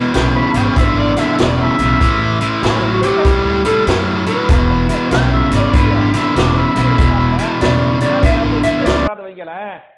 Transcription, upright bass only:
0.15 0.39 B1 medium
0.54 0.68 G#1 medium
0.76 1.15 G#1 medium
1.39 1.64 E1 medium
1.79 1.93 B1 medium
2.01 2.39 A1 medium
2.63 3.01 A1 medium
3.25 3.64 D2 medium
3.87 4.25 F#2 medium
4.49 4.88 E1 medium
5.11 5.36 B1 medium
5.51 5.65 G#1 medium
5.74 6.12 G#1 medium
6.36 6.61 E1 medium
6.77 6.90 B1 medium
6.98 7.37 E1 medium
7.62 8.00 E1 medium
8.23 8.62 A1 medium
8.85 9.08 C#2 medium

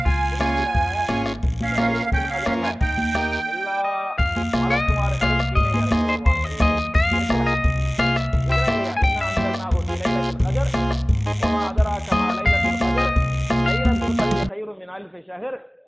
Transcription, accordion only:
0.06 0.38 G#5 medium
0.40 1.22 G#5 medium
1.63 2.10 F5 medium
2.13 2.30 G5 loud
2.30 2.45 F5 medium
2.47 2.55 F5 medium
2.63 2.71 G#5 loud
2.82 3.81 G5 loud

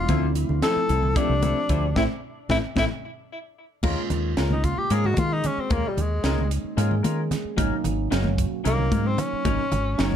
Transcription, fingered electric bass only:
0.09 0.44 D2 loud
0.50 0.61 D2 medium
0.76 muted fingered electric bass stroke soft
0.90 1.13 C2 loud
1.16 muted fingered electric bass stroke soft
1.29 1.52 C2 medium
1.70 1.93 D2 medium
1.96 2.06 A1 loud
2.50 2.60 A1 medium
2.77 2.87 A1 loud
3.84 3.95 D#2 medium
4.11 4.34 D#2 medium
4.37 4.72 C#2 medium
4.78 muted fingered electric bass stroke soft
4.91 5.14 G#2 medium
5.17 5.40 D#3 medium
5.58 muted fingered electric bass stroke soft
5.71 5.82 D#2 loud
5.97 6.21 D#2 medium
6.24 6.59 C#2 medium
6.65 muted fingered electric bass stroke soft
6.78 7.01 G#2 medium
7.05 7.28 D#3 medium
7.45 muted fingered electric bass stroke soft
7.58 7.70 G#1 medium
7.86 8.08 G#1 medium
8.12 8.46 F#1 medium
8.52 muted fingered electric bass stroke soft
8.66 8.89 C2 medium
8.92 9.15 G#2 medium
9.33 muted fingered electric bass stroke soft
9.45 9.57 G#1 medium
9.72 9.95 G#1 medium
9.99 10.15 F#1 medium

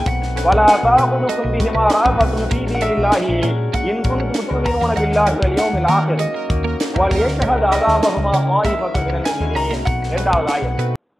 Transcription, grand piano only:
0.07 0.64 F#5 loud
0.68 1.25 F#5 loud
1.29 2.17 D#5 medium
2.75 2.82 F#5 medium
2.82 3.39 E5 loud
3.74 4.69 F#5 loud
4.66 4.97 A#5 loud
4.97 5.57 F#5 loud
5.59 6.21 F#5 loud
6.20 7.08 D#5 medium
7.72 8.29 D#5 loud
8.65 8.96 E5 loud
8.94 9.26 F#5 loud
9.25 9.57 G#5 loud
9.56 9.88 A#5 loud
9.85 10.43 F#5 loud
10.47 10.96 F#5 loud

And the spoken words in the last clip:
ولا تاخذكم بهما رافة في دين الله إن كنتم تؤمنون بالله واليوم الآخر وَلْيَشْهَدْ عَذَابَهُمَا طَائِفَةٌ مِنَ الْمُؤْمِنِينَ இரண்டாவது ஆயத்